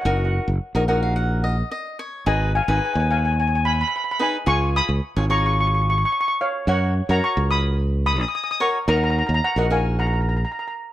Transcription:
0.01 fingered electric bass F#1, cavaquinho D#4, steel pan F#5
0.06 cavaquinho F#4 A#4, steel pan F#5
0.17 steel pan F#5
0.25 steel pan F#5
0.48 fingered electric bass F#1
0.75 fingered electric bass A#1, cavaquinho D#4 F#4 A#4
0.88 cavaquinho D#4 F#4 A#4 F#5
1.03 cavaquinho F5
1.16 cavaquinho F#5
1.44 cavaquinho D#5
1.71 cavaquinho D#5
1.99 cavaquinho C#5
2.26 fingered electric bass G#1, cavaquinho D#4 G#4 B4, steel pan D#5 G#5
2.55 steel pan F5 G#5
2.63 steel pan G#5
2.68 fingered electric bass G#1, cavaquinho D#4 G#4 B4, steel pan G#5
2.77 steel pan G#5
2.85 steel pan G#5
2.93 fingered electric bass D#2, steel pan G#5
3.00 steel pan G#5
3.11 steel pan F5 G#5
3.18 steel pan G#5
3.25 steel pan G#5
3.32 steel pan G#5
3.40 steel pan G#5
3.48 steel pan G#5
3.55 steel pan G#5
3.65 steel pan G#5 B5
3.73 steel pan B5
3.81 steel pan B5
3.88 steel pan B5
3.96 steel pan B5
4.04 steel pan B5
4.11 steel pan B5
4.19 cavaquinho D#4 G#4 B4, steel pan G#5 B5
4.46 fingered electric bass C#2, cavaquinho F4 G#4 C#5, steel pan G#5 C#6
4.76 steel pan B5 D#6
4.89 fingered electric bass C#2
5.16 fingered electric bass G#1, cavaquinho F4 G#4 C#5
5.30 cavaquinho F4 G#4 C#5, steel pan A#5 C#6
5.38 steel pan C#6
5.46 steel pan C#6
5.54 steel pan C#6
5.61 steel pan C#6
5.67 steel pan C#6
5.75 steel pan C#6
5.82 steel pan C#6
5.90 steel pan C#6
5.98 steel pan C#6
6.05 steel pan C#6
6.12 steel pan C#6
6.21 steel pan C#6
6.28 steel pan C#6
6.41 steel pan C#5 F5
6.67 fingered electric bass F#2, cavaquinho F#4 A#4 C#5, steel pan C#5 F#5
7.09 fingered electric bass F#2, cavaquinho F#4 A#4 C#5, steel pan F#5 A#5
7.24 steel pan A#5 C#6
7.37 fingered electric bass C#2
7.51 steel pan B5 D#6
8.06 steel pan B5 D#6
8.13 steel pan D#6
8.21 steel pan D#6
8.29 steel pan D#6
8.35 steel pan D#6
8.44 steel pan D#6
8.51 steel pan D#6
8.60 cavaquinho F#4 A#4 C#5, steel pan A#5 C#6
8.88 fingered electric bass D#2, cavaquinho D#4 F#4 A#4, steel pan F#5 A#5
8.97 steel pan A#5
9.04 steel pan A#5
9.10 steel pan A#5
9.19 steel pan A#5
9.26 fingered electric bass D#2, steel pan A#5
9.34 steel pan A#5
9.44 steel pan F#5 A#5
9.56 fingered electric bass A#1, cavaquinho D#4 F#4 A#4, steel pan D#5 F#5
9.70 cavaquinho D#4 F#4 A#4, steel pan F5 G#5
9.99 steel pan F#5 A#5
10.07 steel pan A#5
10.13 steel pan A#5
10.21 steel pan A#5
10.29 steel pan A#5
10.37 steel pan A#5
10.45 steel pan A#5
10.52 steel pan A#5
10.59 steel pan A#5
10.68 steel pan A#5

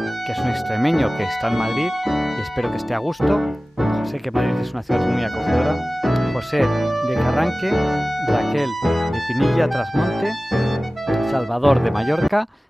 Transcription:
0.06 bandoneon F#5
0.36 double bass E1, grand piano E1 E2 E3 A3 C#4 G4, bandoneon A3 C#4 G4
0.64 bandoneon F#5
0.93 double bass D2, grand piano D2 D3 F#3 A3 D4 A4, bandoneon A3 D4 F#4
1.20 violin B5
1.46 double bass A1, bandoneon D4, violin C#6
1.50 grand piano A1 A2 F#3 A3 D4 A4, bandoneon A3 F#4
2.06 double bass D2, grand piano D2 D3 F#3 A3 D4 A4, bandoneon A3 D4 F#4, violin B5
2.63 double bass A1, grand piano A1 A2 F#3 A3 D4 A4, bandoneon A3 D4 F#4, violin A5
3.20 double bass D2, grand piano D2 D3 F#3 A3 D4 A4, bandoneon A3 D4 F#4
3.78 double bass A1, grand piano A1 A2 F#3 A3 D4 A4, bandoneon A3 D4 F#4
4.34 double bass B1, grand piano B1 B2 D3 F#3 B3 F#4, bandoneon B3 D4 F#4
4.89 grand piano F#1 F#2 D3 F#3 B3 F#4, double bass F#1, bandoneon B3 D4 F#4 F#5
5.20 double bass D2
5.25 grand piano C#2
5.33 grand piano D2
5.40 grand piano D#2
5.46 grand piano E2 D3 E3 G#3 B3 E4, double bass E2, bandoneon D4 E4 G#4
6.03 grand piano B1 B2 D3 G#3 B3 E4, double bass B1, bandoneon D4 E4 G#4 E5
6.59 grand piano A1 A2 E3 A3 B3 A4, double bass A1, bandoneon B3 E4 A4 D5
7.15 double bass E1, grand piano E1 E2 E3 A3 B3 A4, bandoneon B3 E4 A4
7.45 bandoneon F#5
7.71 double bass D2, grand piano D2 D3 F#3 A3 D4 A4, bandoneon D4 F#4 A4
8.28 double bass A1, grand piano A1 A2 F#3 A3 D4 A4, bandoneon D4 F#4 A4
8.57 bandoneon B5
8.82 double bass E2, grand piano E2 E3 G#3 B3 G#4, bandoneon B3 E4 G#4
9.13 bandoneon A5
9.39 double bass B1, grand piano B1 B2 E3 G#3 B3 G#4, bandoneon B3 E4 G#4 G#5
9.71 bandoneon G5
9.94 double bass A1, grand piano A1 A2 E3 A3 C#4 G4, bandoneon C#4 G4 A4
10.25 bandoneon A5
10.51 double bass E1, grand piano E1 E2 E3 A3 C#4 G4, bandoneon C#4 G4 A4
10.83 bandoneon F#5
10.96 bandoneon E5
11.07 double bass A1, grand piano A1 A2 E3 A3 C#4 G4, bandoneon C#4 G4 A4
11.64 double bass E1, grand piano E1 E2 E3 A3 C#4 G4, bandoneon C#4 G4 A4
11.95 bandoneon G5
12.20 double bass D2, grand piano D2 D3 E3 A3 D4 F#4, bandoneon D4 E4 F#4 D5

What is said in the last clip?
que es un extremeño que está en Madrid y espero que esté a gusto, José, que Madrid es una ciudad muy acogedora, José de Carranque, Raquel de Pinilla Trasmonte, Salvador de Mallorca,